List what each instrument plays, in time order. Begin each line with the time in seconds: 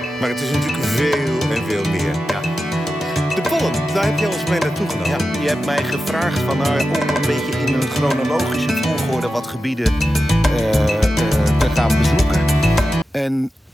Already playing: string quartet B2 B3 A4 D5
0.04 claves
0.25 shaker
0.40 shaker
0.54 steel-string acoustic guitar D3, string quartet D3, shaker
0.68 steel-string acoustic guitar E3, claves
0.80 steel-string acoustic guitar A3, string quartet D4, shaker
0.98 steel-string acoustic guitar E3, shaker
1.03 string quartet F#4
1.12 steel-string acoustic guitar D3, snare, shaker
1.27 steel-string acoustic guitar E3
1.41 steel-string acoustic guitar D3, shaker
1.56 steel-string acoustic guitar E3, claves, shaker
1.70 steel-string acoustic guitar A3, shaker
1.81 steel-string acoustic guitar E3, string quartet E5
1.99 steel-string acoustic guitar D3, shaker
2.14 steel-string acoustic guitar E3, shaker
2.29 steel-string acoustic guitar D3, snare, shaker
2.44 steel-string acoustic guitar E3, claves
2.58 steel-string acoustic guitar A3, shaker
2.72 steel-string acoustic guitar E3, shaker
2.87 steel-string acoustic guitar D3, shaker
3.01 steel-string acoustic guitar E3
3.16 steel-string acoustic guitar D3, shaker
3.30 steel-string acoustic guitar E3, claves, shaker
3.45 steel-string acoustic guitar A3, snare, shaker
3.59 steel-string acoustic guitar E3
3.74 steel-string acoustic guitar D3, shaker
3.88 steel-string acoustic guitar E3, shaker
4.03 steel-string acoustic guitar D3, shaker
4.18 steel-string acoustic guitar E3, claves
4.32 steel-string acoustic guitar A3, shaker
4.47 steel-string acoustic guitar E3, shaker
4.61 steel-string acoustic guitar D3, snare, shaker
4.76 steel-string acoustic guitar E3
4.90 steel-string acoustic guitar D3, shaker
5.05 steel-string acoustic guitar E3, claves, shaker
5.20 string quartet G3, steel-string acoustic guitar A3, shaker
5.34 steel-string acoustic guitar D3
5.49 steel-string acoustic guitar B2, shaker
5.63 steel-string acoustic guitar D3, shaker
5.70 string quartet A4
5.78 steel-string acoustic guitar B2, snare, shaker
5.92 steel-string acoustic guitar D3, claves
6.07 steel-string acoustic guitar A3, shaker
6.22 steel-string acoustic guitar D3, string quartet B4, shaker
6.36 steel-string acoustic guitar B2, shaker
6.51 steel-string acoustic guitar D3
6.65 steel-string acoustic guitar B2, shaker
6.80 steel-string acoustic guitar D3, claves, shaker
6.94 steel-string acoustic guitar A3, snare, shaker
7.01 snare
7.09 steel-string acoustic guitar D3, snare
7.16 snare
7.23 steel-string acoustic guitar B2, shaker
7.38 steel-string acoustic guitar D3, shaker
7.52 string quartet B2, steel-string acoustic guitar B2, shaker
7.59 string quartet B3
7.67 steel-string acoustic guitar D3, claves
7.82 steel-string acoustic guitar A3, shaker
7.96 steel-string acoustic guitar D3, shaker
8.05 string quartet D5
8.10 steel-string acoustic guitar B2, snare, shaker
8.25 steel-string acoustic guitar D3
8.39 steel-string acoustic guitar B2, shaker
8.54 steel-string acoustic guitar D3, claves, shaker
8.62 claves
8.69 string quartet A2, steel-string acoustic guitar A3, claves, shaker
8.77 claves
8.83 steel-string acoustic guitar E3
8.91 string quartet A3
8.98 steel-string acoustic guitar C#3, shaker
9.08 string quartet G4
9.13 steel-string acoustic guitar E3, shaker
9.21 string quartet C#5, shaker
9.85 fingered electric bass D2, string quartet D3, steel-string acoustic guitar D3, kick, closed hi-hat, shaker
10.01 steel-string acoustic guitar E3, closed hi-hat, claves, shaker
10.11 string quartet D4
10.15 steel-string acoustic guitar A3, shaker
10.29 fingered electric bass A1, steel-string acoustic guitar E3, shaker
10.44 steel-string acoustic guitar D3, kick, snare, closed hi-hat, shaker
10.58 steel-string acoustic guitar E3, shaker
10.73 fingered electric bass D2, steel-string acoustic guitar D3, shaker
10.83 string quartet F#4
10.87 steel-string acoustic guitar E3, claves
10.98 string quartet E5
11.02 steel-string acoustic guitar A3, kick, closed hi-hat, shaker
11.17 steel-string acoustic guitar E3, snare, closed hi-hat, shaker
11.31 fingered electric bass D2, steel-string acoustic guitar D3, shaker
11.46 steel-string acoustic guitar E3, closed hi-hat, shaker
11.61 steel-string acoustic guitar D3, kick, snare, closed hi-hat, shaker
11.76 fingered electric bass D2, steel-string acoustic guitar E3, closed hi-hat, claves
11.90 steel-string acoustic guitar A3, shaker
12.04 steel-string acoustic guitar E3, closed hi-hat, shaker
12.19 fingered electric bass D2, steel-string acoustic guitar D3, kick, closed hi-hat, shaker
12.34 steel-string acoustic guitar E3, closed hi-hat, shaker
12.48 steel-string acoustic guitar D3, shaker
12.63 fingered electric bass A1, steel-string acoustic guitar E3, claves, shaker
12.77 steel-string acoustic guitar A3, kick, snare, closed hi-hat, shaker
12.92 steel-string acoustic guitar E3, shaker